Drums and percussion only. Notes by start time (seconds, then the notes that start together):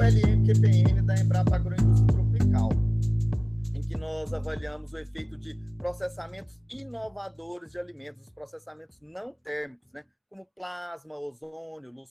0.10 cabasa
0.23 kick, cabasa
0.54 cabasa
0.72 cabasa
0.85 kick, cabasa
1.17 cabasa
1.34 cabasa
1.47 kick, cabasa
1.78 cabasa
1.96 cabasa
2.09 kick, cabasa
2.40 cabasa
2.58 cabasa
2.71 kick, cabasa
3.03 cabasa
3.20 cabasa
3.33 kick, cabasa
3.65 cabasa
3.82 cabasa
3.95 kick, cabasa
4.26 cabasa
4.43 cabasa
4.56 kick, cabasa
4.87 cabasa
5.05 cabasa
5.18 kick, cabasa
5.49 cabasa
5.67 cabasa
5.80 kick, cabasa
6.11 cabasa
6.28 cabasa
6.42 kick, cabasa
6.73 cabasa
6.91 cabasa
7.04 kick, cabasa
7.35 cabasa
7.52 cabasa
7.65 kick, cabasa
7.97 cabasa
8.14 cabasa
8.27 kick, cabasa
8.58 cabasa
8.76 cabasa
8.89 kick, cabasa
9.20 cabasa
9.38 cabasa
9.51 kick, cabasa
9.83 cabasa
10.00 cabasa